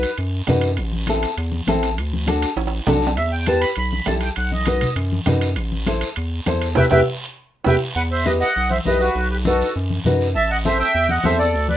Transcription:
Already playing: B4
0.03 high timbale, short guiro
0.17 F#2, high conga, high timbale, long guiro
0.47 F#2 D#4 F#4 B4, high conga, low conga, high timbale, low timbale, short guiro
0.61 high timbale, short guiro
0.77 A1, high conga, high timbale, long guiro
0.93 high conga
1.07 C4 E4 A4, high conga, high timbale, short guiro
1.23 high timbale, short guiro
1.37 E2, high conga, high timbale, long guiro
1.52 high conga
1.67 A1 C4 E4 A4, high conga, high timbale, short guiro
1.83 high timbale, short guiro
1.98 D2, high conga, high timbale, long guiro
2.13 high conga
2.27 D4 F#4 A4, high conga, high timbale, short guiro
2.42 high timbale, short guiro
2.56 A1, high conga, high timbale, long guiro
2.67 high timbale
2.87 B1 D4 F#4 A4, high conga, low conga, low timbale, short guiro
3.02 short guiro
3.07 low timbale
3.17 E2 E5, high conga, high timbale, long guiro
3.32 G5
3.46 E4 G4 B4 A5, high conga, high timbale, short guiro
3.61 B5, high timbale, short guiro
3.75 B1 B5, high conga, high timbale, long guiro
3.93 high conga
4.06 B1 E4 G4 A4 A5, high conga, high timbale, low timbale, short guiro
4.21 G5, high timbale, short guiro
4.36 B1 F#5, high conga, high timbale, long guiro
4.52 D#5, high conga
4.66 D#4 F#4 B4, high conga, high timbale, short guiro
4.81 low conga, high timbale, short guiro
4.96 F#2, high conga, high timbale, long guiro
5.12 high conga
5.26 F#2 D#4 F#4 B4, high conga, low conga, high timbale, low timbale, short guiro
5.41 high timbale, short guiro
5.56 A1, high timbale, long guiro
5.72 high conga
5.86 E4 A4 C5, high conga, high timbale, short guiro
6.01 high timbale, short guiro
6.16 E2, high conga, high timbale, long guiro
6.46 E2 E4 A4 C5, high conga, high timbale, low timbale, short guiro
6.61 high timbale, short guiro
6.75 E2 E4 G4 B4 E5 G5, low conga, high timbale, long guiro
6.91 E2 E4 G4 B4 E5 G5, low conga, high timbale, long guiro
7.64 E2 E4 G4 B4 E5 G5, low conga, high timbale, long guiro
7.96 E2 B4 F#5, high conga, long guiro
8.12 C5 E5
8.25 E4 G4 B4 D#5, high conga, short guiro
8.40 D#5 F#5, short guiro
8.56 B1, high conga, long guiro
8.70 C5 E5, high conga
8.85 B1 E4 G4 B4 D#5, high conga, short guiro
9.00 F#4 B4, short guiro
9.15 B1, high conga, long guiro
9.30 G4 B4
9.45 D#4 F#4 A4 B4, high conga, short guiro
9.61 short guiro
9.76 F#2, high conga, long guiro
9.90 high conga
10.05 F#2 D#4 F#4 B4, high conga, low conga, short guiro
10.21 short guiro
10.35 A1 E5 A5, high conga, long guiro
10.51 D#5 F#5
10.65 C4 E4 A4 C5 E5, high conga, short guiro
10.79 E5 G5, short guiro
10.95 E2, high conga, long guiro
11.09 D#5 F#5, high conga
11.24 E2 C4 E4 A4 C5 E5, high conga, short guiro
11.39 A4 D5, short guiro
11.54 D2, high conga, long guiro
11.68 B4 D5, high conga

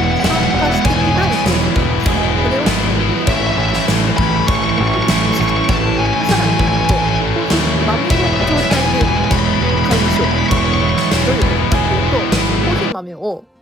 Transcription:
Already playing: E1 E3 G#3 B3 E4 B4 C#5 E5
0.04 F#5
0.08 G#3 B3 E4 F#5
0.20 E1 E3 F#5
0.24 G#3 B3 E4 E5 F#5, snare, crash
0.36 F#5
0.44 F#5
0.51 E1 E3 G#3 F#5
0.56 B3 E4 F#5
0.66 E4 F#5
0.70 G#3 B3 F#5
0.82 E1 E3 G#3 C#5 D#5 F#5 G#5, kick, crash
0.87 B3 E4
0.94 G#5
0.99 G#3 B3 E4 G#5
1.09 G#5
1.14 E3 G#3 B3 E4 C#5 G#5
1.25 G#5
1.29 G#3 B3 E4, snare
1.33 G#5
1.45 E1 E3 G#3 B3 E4, snare, crash
1.60 G#3 B3 E4
1.75 E1 E3 G#3 B3 E4 B4, kick
1.90 G#3 B3 E4
2.06 E1 G#4, kick, crash
2.22 G#3 B3 E4
2.36 E3 G#3 B3 E4
2.50 G#3 B3 E4
2.65 G#1 E3 G#3 B3 E4 B4, snare, crash
2.96 E3 G#3 B3 E4
3.11 G#3 B3 E4
3.26 A1 A2 E3 A3 C#4 E4 A4 C#5 E5, kick, crash
3.37 E5
3.43 A3 C#4 E4 E5
3.53 E3 E5
3.57 A1 A3 C#4 E4
3.61 E5
3.69 E4 E5
3.73 A3 C#4 E5, snare
3.88 A1 A2 E3 A3 C#4 E4 B4, snare, crash
4.03 A3 C#4 E4
4.17 A1 E3 A3 B5, kick
4.21 C#4 E4
4.33 A3 C#4 E4
4.48 A1 C#5 C#6, kick, crash
4.56 C#6
4.64 A3 C#4 E4 C#6
4.70 C#6
4.78 A1 E3 A3 C#4 E4 B4 C#6
4.88 C#6
4.94 A3 C#4 E4 C#6
5.03 C#6
5.08 A1 A2 E3 A3 C#4 E5 C#6, snare, crash
5.13 E4
5.17 C#6
5.26 C#6
5.34 C#6
5.39 A1 E3 A3 C#4 E4 C#6
5.48 C#6
5.53 A3 C#4 E4 C#6
5.65 A2 C#6
5.69 A1 E3 A3 C#4 E4 C#5 A5, kick, crash
5.85 A3 C#4 E4
5.97 E3 A3 C#4 E4 C#5 G#5
6.06 G#5
6.14 A3 C#4 E4 G#5
6.22 G#5
6.28 A1 A2 E3 A3 C#4 E4 G#5, snare, crash
6.38 G#5
6.43 A3 C#4 E4 G#5
6.53 G#5
6.59 A1 E3 A3 C#4 E4 B4 G#5, kick
6.68 G#5
6.74 A3 C#4 E4 G#5
6.85 A1 G#5, crash
6.89 A4 G#5, kick
7.01 C#4 E4 G#5
7.05 A3 G#5
7.20 E3 A3 C#4 E4
7.34 A3 C#4 E4
7.50 D#2 A2 E3 A3 C#4 E4 C#5, snare, crash
7.80 E3 A3 C#4 E4
7.95 A3 C#4 E4
8.09 E1 E3 G#3 B3 E4 B4 C#5 E5 G#5, kick, crash
8.18 E5
8.25 G#3 B3 E4 E5
8.33 E5
8.39 E1 E3 G#3 B3 E4 E5
8.49 E5
8.54 G#3 B3 E4 E5, snare
8.64 E5
8.69 E1 E3 G#3 B3 E4 B4 G#5, snare, crash
8.77 G#5
8.85 G#3 B3 E4 G#5
8.92 G#5
9.00 E1 E3 G#3 B3 E4 G#5, kick
9.09 G#5
9.15 G#3 B3 E4 G#5
9.25 G#5
9.30 E1 C#5 B5, kick, crash
9.39 B5
9.45 G#3 B3 E4 B5
9.54 B5
9.60 E1 E3 G#3 B3 E4 B4 B5
9.70 B5
9.75 G#3 B3 E4 B5
9.85 B5
9.90 E1 E3 G#3 B3 E4 E5 B5, snare, crash
10.01 B5
10.09 B5
10.17 E1 B5
10.21 E3 G#3 B3 E4 B5
10.31 B5
10.36 G#3 B3 E4 B5
10.47 E1 B5 C#6
10.51 E3 G#3 B3 E4 C#5, kick, crash
10.59 C#6
10.65 G#3 B3 E4 C#6
10.74 C#6
10.80 E3 G#3 B3 E4 C#5 C#6
10.90 C#6
10.95 G#3 B3 E4 C#6, snare
11.10 E1 E3 G#3 B3 E4, snare, crash
11.25 G#3 B3 E4
11.40 E1 E3 G#3 B3 E4 B4, kick
11.55 G#3 B3 E4
11.71 E1 G#4, kick, crash
11.87 G#3 B3 E4
12.00 E3 G#3 B3 E4
12.16 G#3 B3 E4
12.31 G#1 E3 G#3 B3 E4 B4, snare, crash
12.61 E3 G#3 B3 E4
12.76 G#3 B3 E4

